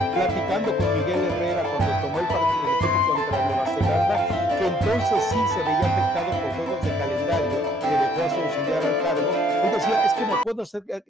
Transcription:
Already playing: E4 G4 G5
0.00 D3 C4
0.13 G2 D3 C4 F4 F5
0.17 E4
0.29 G2 D3 C4 E4 E5, bodhran
0.48 G2 D3 C4 D4 E4 D5, bodhran
0.64 D3 C4 E4 C5, bodhran
0.79 A2 F3 D4 E4 D5, bodhran
0.98 F3 C4 D4 E4 C5, bodhran
1.13 A2 F3 D4 E4 D5, bodhran
1.29 A2 F3 D4 E4 F4 F5, bodhran
1.48 A2 F3 D4 E4, bodhran
1.64 D4 E4 A4 A5, bodhran
1.68 F3
1.80 G2 E3 B3 E4 G4 G5, bodhran
1.98 E3 B3 E4, bodhran
2.14 G2 E3 B3 E4 A5, bodhran
2.29 G2 E3 B3 E4 B4 B5, bodhran
2.49 G2 E3 B3 E4, bodhran
2.65 B3 E4 B4 B5, bodhran
2.69 E3
2.79 G2 E3 C4 C6 D6, bodhran
2.83 E4 C5 C6
3.00 E3 C4 E4, bodhran
3.15 G2 E3 C4 A4 A5, bodhran
3.19 E4
3.31 E3 C4 E4 G4 G5, bodhran
3.35 G2
3.50 G2 E3 C4, bodhran
3.54 E4
3.65 C4 E4 E5, bodhran
3.70 E3
3.80 A2 F3 C4 G4 G5 A5, bodhran
3.85 F4 G5
3.99 C4 F4, bodhran
4.04 F3
4.14 A2 F3 F5, bodhran
4.18 C4 F4
4.30 A2 F3 C4 E4 F4 E5, bodhran
4.49 A2 F3 C4 D4 F4 D5, bodhran
4.64 F3 C4 F4 C5, bodhran
4.77 F5, bodhran
4.81 G2 E3 B3 E4 E5
4.99 E3 B3 E4 G4 G5, bodhran
5.15 G2 E3 B3 E4 A4 A5, bodhran
5.31 G2 E3 B3 E4 B4 B5, bodhran
5.50 G2 E3 B3 E4 A5, bodhran
5.65 E3 B3 E4 G4 G5, bodhran
5.82 G2 E3 C4 E4 G4 G5, bodhran
6.00 E3 C4 E4, bodhran
6.16 G2 E3 C4 E4 F4 F5, bodhran
6.32 G2 E3 C4 E4 E5, bodhran
6.50 G2 E3 C4 E4, bodhran
6.66 E3 C4 E4 C5, bodhran
6.83 A2 F3 D4 E4 D5 E5, bodhran
6.89 D5
7.00 F3 D4 E4, bodhran
7.16 A2 F3 D4 E4
7.32 A2 F3 D4 E4, bodhran
7.50 A2 F3 D4 E4, bodhran
7.64 F3 D4 E4, bodhran
7.81 G2 D3 C4 E4 G4 G5
7.86 G5
7.99 D3 C4 E4
8.14 G2 D3 C4 E4 F4
8.20 F5
8.30 G2 D3 C4 E4 E5
8.35 E5
8.49 G2 D3 C4 D5
8.53 E4 D5
8.64 D3 C4 E4 C5
8.69 C5
8.80 A2 F3 D4 E4 D5
8.99 F3 C4 D4 E4 C5
9.15 A2 F3 D4 E4 D5
9.31 A2 F3 D4 E4 F4 F5
9.49 A2 F3 D4 E4
9.64 F3 D4 E4 A4 A5
9.81 G2 E3 B3 E4 G4 G5 A5
9.89 G5
9.97 E3 B3 E4
10.14 G2 E3 B3 E4 A4 A5
10.30 G2 E3 B3 E4 B4 B5 D6
10.36 B5

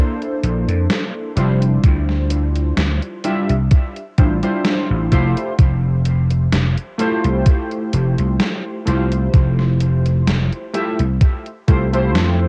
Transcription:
Already playing: A#3 D4 E4 A4 C5
0.22 closed hi-hat
0.43 A#1, closed hi-hat
0.68 F2, closed hi-hat
0.90 snare, closed hi-hat
1.36 F1 G3 D4 E4 F4 C5, closed hi-hat
1.62 closed hi-hat
1.84 D2, kick, closed hi-hat
2.09 snare
2.30 closed hi-hat
2.56 closed hi-hat
2.77 D2, snare, closed hi-hat
3.02 closed hi-hat
3.24 G3 D4 E4 F4 E5, closed hi-hat
3.49 C2, closed hi-hat
3.71 kick, closed hi-hat
3.96 closed hi-hat
4.18 A1 G3 D4 E4 F4 C5, kick, closed hi-hat
4.43 G3 D4 E4 F4 C5, closed hi-hat
4.65 snare, closed hi-hat
4.90 A1
5.11 F1 A3 E4 F4 G4 C5, kick, closed hi-hat
5.37 closed hi-hat
5.59 F1, kick, closed hi-hat
6.05 closed hi-hat
6.30 closed hi-hat
6.52 F1, snare, closed hi-hat
6.77 closed hi-hat
6.98 A3 E4 F4 G4 C5, closed hi-hat
7.24 C2, closed hi-hat
7.46 kick, closed hi-hat
7.71 closed hi-hat
7.93 F1, closed hi-hat
8.18 C2, closed hi-hat
8.40 snare, closed hi-hat
8.85 C2 A3 E4 F4 G4 C5, closed hi-hat
9.12 closed hi-hat
9.34 F1, kick, closed hi-hat
9.59 snare
9.81 closed hi-hat
10.06 closed hi-hat
10.28 F1, snare, closed hi-hat
10.53 closed hi-hat
10.74 A3 E4 F4 G4 E5, closed hi-hat
10.99 C2, closed hi-hat
11.21 kick, closed hi-hat
11.46 closed hi-hat
11.67 C2 A3 E4 F4 G4 C5, kick, closed hi-hat
11.93 A3 E4 F4 G4 C5, closed hi-hat
12.15 F2, snare, closed hi-hat

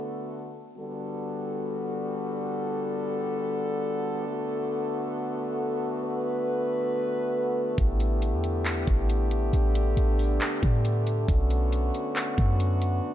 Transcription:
Already playing: D3 A3 B3 F#4 A4
0.77 D3 G3 B3 F#4 A4
4.28 A3 F#4
6.03 B4
7.78 A1 D3 E4 G4, kick, closed hi-hat
8.00 closed hi-hat
8.22 closed hi-hat
8.33 E2
8.44 closed hi-hat
8.65 clap, closed hi-hat
8.87 A1, kick, closed hi-hat
9.09 closed hi-hat
9.31 closed hi-hat
9.53 A1 D4, closed hi-hat
9.75 closed hi-hat
9.97 A1, closed hi-hat
10.19 open hi-hat
10.41 clap, closed hi-hat
10.63 A2, kick, closed hi-hat
10.85 closed hi-hat
11.07 closed hi-hat
11.28 B1 B3 C#4 F#4, kick, closed hi-hat
11.50 closed hi-hat
11.72 closed hi-hat
11.94 closed hi-hat
12.16 clap, closed hi-hat
12.38 F#2, kick, closed hi-hat
12.60 closed hi-hat
12.82 closed hi-hat
13.04 D4

